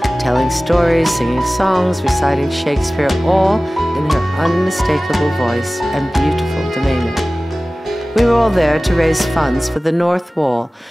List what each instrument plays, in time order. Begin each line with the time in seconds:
0.02 grand piano B1 B2 B3 D#4 F#4 C#5 D#5, upright bass B1, steel-string acoustic guitar B2 D#3 F#3 C#4 D#4 B4, cello D#4, upright piano F#4 G#5, kick, clap, ride
0.35 upright piano E3 A5, grand piano B3 D#4 F#4 C#5 D#5, ride
0.72 upright bass B1, steel-string acoustic guitar F#3 C#4 D#4 B4, grand piano B3 D#4 F#4 C#5 D#5, upright piano F#4, kick, ride
0.90 clap
1.04 upright bass B1, steel-string acoustic guitar B2 D#3 F#3 C#4 D#4 B4, upright piano E3 B5, grand piano B3 D#4 F#4 C#5 D#5, snare, clap, ride
1.37 grand piano B3 D#4 F#4 C#5 D#5, upright piano F#4 B5, ride
1.73 upright bass F#2, steel-string acoustic guitar F#3 C#4 D#4 B4, grand piano B3 D#4 F#4 C#5 D#5, upright piano G#4, ride
2.06 grand piano E2 E3 B3 E4 F#4 G#4 E5, upright bass E2, steel-string acoustic guitar E3 F#3 B3 F#4 G#4, cello E4, upright piano F#4 G#5, kick, clap, ride
2.42 grand piano B3 E4 F#4 G#4 E5, upright piano E4, ride
2.75 upright bass E2, steel-string acoustic guitar F#3 B3 F#4 G#4, grand piano B3 E4 F#4 G#4 E5, upright piano F#4, kick, ride
2.94 clap
3.09 upright bass E2, steel-string acoustic guitar E3 F#3 B3 F#4 G#4, grand piano B3 E4 F#4 G#4 E5, upright piano E4, snare, clap, ride
3.44 grand piano B3 E4 F#4 G#4 E5, upright piano F#4, ride
3.76 upright bass E2, grand piano B3 E4 F#4 G#4 E5, steel-string acoustic guitar B3 F#4 G#4, upright piano G#4 B5, ride
3.95 clap
4.10 grand piano F#1 F#2 A3 C#4 F#4 G#4 C#5, upright bass F#2, steel-string acoustic guitar F#3 A3 C#4 F#4, cello F#4, upright piano F#4 C#6, kick, clap, ride
4.14 steel-string acoustic guitar G#4
4.45 grand piano A3 C#4 F#4 G#4 C#5, upright piano E4 C#6, ride
4.79 upright bass F#2, steel-string acoustic guitar A3 C#4 F#4 G#4, grand piano A3 C#4 F#4 G#4 E5, upright piano F#4 B5, kick, ride
4.97 clap
5.13 upright bass F#2, steel-string acoustic guitar F#3 A3 C#4 F#4, grand piano A3 C#4 F#4 G#4 C#5, upright piano E4 A5, snare, clap, ride
5.48 grand piano A3 C#4 F#4 G#4 C#5, upright piano F#4, ride
5.80 upright bass C#2, upright piano G#3 A5, grand piano A3 C#4 F#4 G#4 C#5, steel-string acoustic guitar C#4 F#4, ride
5.99 clap
6.14 upright bass E2, grand piano E2 E3 B3 E4 F#4 G#4 E5, steel-string acoustic guitar E3 F#3 B3 F#4 G#4, upright piano F#4 G#5, cello G#4, kick, clap, ride
6.49 grand piano B3 E4 F#4 G#4 E5, upright piano E4, ride
6.83 upright bass E2, steel-string acoustic guitar F#3 B3 F#4 G#4, grand piano B3 E4 F#4 E5, upright piano F#4, kick, ride
7.01 clap
7.16 upright bass E2, steel-string acoustic guitar E3 F#3 B3 F#4 G#4, grand piano B3 E4 F#4 G#4 E5, upright piano E4 G#5, snare, clap, ride
7.50 grand piano B3 E4 F#4 G#4 E5, upright piano F#4, clap, ride
7.84 upright bass C2, grand piano B3 E4 F#4 G#4 E5, steel-string acoustic guitar B3 F#4 G#4, upright piano G#4, ride
8.01 clap
8.18 grand piano B1 B2 C#4 D#4 F#4 B4 D#5, upright bass B1, steel-string acoustic guitar B2 F#3 C#4 D#4 B4, upright piano F#4, cello F#4, kick, clap, ride
8.52 grand piano C#4 D#4 F#4 B4 D#5, upright piano E4, ride
8.86 upright bass B1, steel-string acoustic guitar F#3 C#4 D#4 B4, grand piano C#4 D#4 F#4 B4 D#5, upright piano F#4, kick, ride
9.03 clap
9.19 upright bass B1, steel-string acoustic guitar B2 F#3 C#4 D#4 B4, grand piano C#4 D#4 F#4 B4 D#5, upright piano E4, snare, clap, ride
9.53 grand piano C#4 D#4 F#4 B4 D#5, upright piano F#4, ride